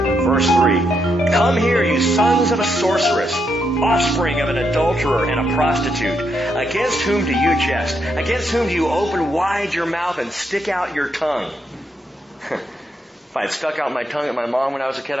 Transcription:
<<
  \new Staff \with { instrumentName = "Celesta" } { \time 3/4 \key f \dorian \tempo 4 = 105 r4 r16 aes''16 r8 ees''16 r8 d'''16 | r4 r16 aes''16 r8 ees''16 r8 d'''16 | r4 r16 aes''16 r8 ees''16 r8 c'''16 | r4 r16 aes''16 r8 ees''16 r8 c'''16 |
r4 r16 bes''16 r8 ees''16 r8 d'''16 | r4 r16 bes''16 r8 ees''16 r8 d'''16 | r4 r16 bes''16 r4 r16 d'''16 | r4 r16 bes''16 r4 r16 d'''16 | }
  \new Staff \with { instrumentName = "Clean electric guitar" } { \time 3/4 \key f \dorian c''16 r16 aes'16 aes''16 r8 ees''16 r16 d''16 f''16 r16 aes'16 | c''16 r16 aes'16 aes''16 r8 ees''16 r16 d''16 f''16 r16 aes'16 | bes'16 r16 aes'16 f''16 r8 d''16 r16 c''16 ees''16 r16 aes'16 | bes'16 r16 aes'16 f''16 r8 d''16 r16 c''16 ees''16 r16 aes'16 |
bes'16 r16 g'16 g''16 r8 d''16 r16 c''16 ees''16 r16 g'16 | bes'16 r16 g'16 g''16 r8 d''16 r16 c''16 ees''16 r16 g'16 | bes'16 r16 g'16 g''16 r8 d''16 r16 c''16 ees''16 r8 | bes'16 r16 g'16 g''16 r8 d''16 r16 c''16 ees''16 r8 | }
  \new Staff \with { instrumentName = "Marimba" } { \time 3/4 \key f \dorian d'16 c'16 r16 f'16 d'16 r8 f'16 r16 aes'16 r8 | d'16 c'16 r16 f'16 d'16 r8 f'16 r16 aes'16 r8 | d'16 c'16 r16 f'16 d'16 r8 f'16 r16 aes'16 r8 | d'16 c'16 r16 f'16 d'16 r8 f'16 r16 aes'16 r8 |
d'16 c'16 r16 g'16 d'16 r8 g'16 r16 bes'16 r8 | d'16 c'16 r16 g'16 d'16 r8 g'16 r16 bes'16 r8 | d'16 c'16 r16 g'16 r8. g'16 r16 bes'16 r8 | d'16 c'16 r16 g'16 r8. g'16 r16 bes'16 r8 | }
  \new Staff \with { instrumentName = "Double bass" } { \clef bass \time 3/4 \key f \dorian f,2.~ | f,2. | bes,,2.~ | bes,,2. |
ees,2.~ | ees,2. | c,2.~ | c,2. | }
>>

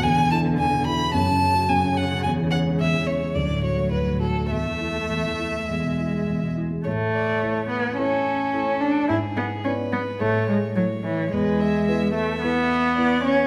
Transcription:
<<
  \new Staff \with { instrumentName = "Violin" } { \time 4/4 \key a \major \tempo 4 = 108 gis''8 a''8 gis''8 b''8 a''4 gis''8 fis''8 | gis''8 fis''8 e''8 cis''8 d''8 cis''8 b'8 a'8 | e''2.~ e''8 r8 | cis''8 d''8 cis''8 b'8 a'4 a'4 |
gis'4 b'4 cis''4 cis''4 | b'8 e''8 e''8 e''4. d''8 cis''8 | }
  \new Staff \with { instrumentName = "Cello" } { \time 4/4 \key a \major d2 cis2~ | cis2 fis2 | a2 gis4. r8 | a4. b8 cis'4. d'8 |
e'8 b8 cis'8 b8 a8 gis8 fis8 e8 | gis4. a8 b4. cis'8 | }
  \new Staff \with { instrumentName = "Grand piano" } { \time 4/4 \key a \major e,16 b,16 e'16 b16 e,16 b,16 e'16 b16 fis,16 cis16 cis'16 fis16 fis,16 cis16 cis'16 fis16 | e,16 e16 cis'16 gis16 e,16 e16 cis'16 gis16 d,16 a,16 fis'16 a16 d,16 a,16 fis'16 a16 | e,16 e16 e'16 a16 e,16 e16 e'16 a16 e,16 b,16 e'16 gis16 e,16 b,16 e'16 gis16 | a,4 <a e' cis''>4 <a e' cis''>4 <a e' cis''>4 |
gis,4 <b e' d''>4 a,4 <a e' cis''>4 | e,4 <b e' b'>4 <b e' b'>4 <b e' b'>4 | }
>>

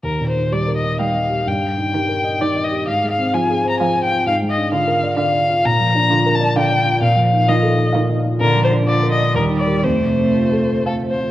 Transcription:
<<
  \new Staff \with { instrumentName = "Violin" } { \time 3/4 \key ees \major \tempo 4 = 129 bes'8 c''8 d''8 ees''8 f''4 | g''2 d''8 ees''8 | f''8 f''8 aes''8. bes''16 aes''8 g''8 | f''8 ees''8 f''4 f''4 |
\key bes \major bes''4. a''8 g''4 | f''4 ees''4 r4 | bes'8 c''8 d''8 ees''8 bes'8 d''8 | c''2 a'8 c''8 | }
  \new Staff \with { instrumentName = "Grand piano" } { \time 3/4 \key ees \major \tuplet 3/2 { ees,8 bes,8 ees'8 g'8 bes'8 ees''8 g''8 ees''8 g'8 } | \tuplet 3/2 { g,8 g8 ees'8 g'8 bes'8 ees''8 g''8 ees''8 g'8 } | \tuplet 3/2 { aes,8 aes8 c'8 f'8 aes'8 c''8 f''8 c''8 f'8 } | \tuplet 3/2 { aes,8 aes8 d'8 f'8 bes'8 d''8 f''8 d''8 f'8 } |
\key bes \major \tuplet 3/2 { bes,8 f8 d'8 f'8 bes'8 d''8 f''8 d''8 f'8 } | \tuplet 3/2 { bes,8 f8 ees'8 f'8 a'8 ees''8 f''8 ees''8 f'8 } | \tuplet 3/2 { bes,8 f8 d'8 f'8 bes'8 d''8 ees,8 ees'8 <g' bes'>8 } | \tuplet 3/2 { f,8 c8 c'8 f'8 a'8 c''8 f''8 c''8 f'8 } | }
  \new Staff \with { instrumentName = "Cello" } { \clef bass \time 3/4 \key ees \major r4 g4 g4 | r4 ees4 ees4 | r4 f4 f4 | r4 d4 d4 |
\key bes \major r4 d4 d4 | r4 ees4 ees4 | d4 d4 g4 | a2~ a8 r8 | }
>>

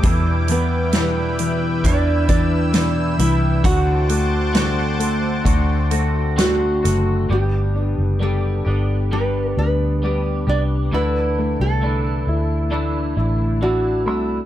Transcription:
<<
  \new Staff \with { instrumentName = "Analog synth pad" } { \time 4/4 \key g \major \tempo 4 = 66 << { d'''2 e'''2 | d'''1 | r1 | r1 | } \\ { <b' e'' g''>1 | <c'' fis'' a''>1 | r1 | r1 | } >> }
  \new Staff \with { instrumentName = "Nylon-string guitar" } { \time 4/4 \key g \major r8 <b b'>4. <d' d''>8 <d' d''>4 <e' e''>8 | <fis' fis''>2. fis'4 | g'4 a'4 b'8 b'4 d''8 | b'8. a'2~ a'16 fis'4 | }
  \new Staff \with { instrumentName = "Clean electric guitar" } { \time 4/4 \key g \major <e, b, e g d' e'>8 <e g d' e'>8 <e, b, e g d' e'>4 <e g d' e'>8 <e g d' e'>8 <e, b, e g d' e'>8 <e g d' e'>8 | <d a c' fis'>8 <a c' fis'>8 <d a c' fis'>4 <d a c' fis'>8 <a c' fis'>8 <d a c' fis'>8 <a c' fis'>8 | <g, d g b d' g'>4 <g b d' g'>8 <g b d' g'>8 <g, d g b d' g'>4 <g b d' g'>8 <g b d' g'>8 | <d e a d' e'>4 <e a d' e'>4 <d e a d' e'>4 <e a d' e'>8 <a d' e'>8 | }
  \new Staff \with { instrumentName = "Grand piano" } { \clef bass \time 4/4 \key g \major e8 e8 e8 e8 e8 e8 e8 e8 | d8 a8 d8 a8 d8 a8 d8 a8 | g8 d'8 g8 d'8 g8 d'8 g8 d'8 | d8 a8 d'8 e'8 d'8 e'8 d'8 a8 | }
  \new Staff \with { instrumentName = "Fingered electric bass" } { \clef bass \time 4/4 \key g \major e,2 e,4. c,8 | d,2 d,4. fis,,8 | g,,8. fis,,8. g,,4 d,4 c,8 | d,8. c,8. d,4 a,,4 c,8 | }
  \new DrumStaff \with { instrumentName = "Drums" } \drummode { \time 4/4 <hh bd>8 hh8 <hh sn>8 hh8 <hh bd>8 <hh bd>8 <hh sn>8 hh8 | <hh bd>8 hh8 <hh sn>8 hh8 <hh bd>8 hh8 <hh sn>8 <hh sn>8 | r4 r4 r4 r4 | r4 r4 r4 r4 | }
>>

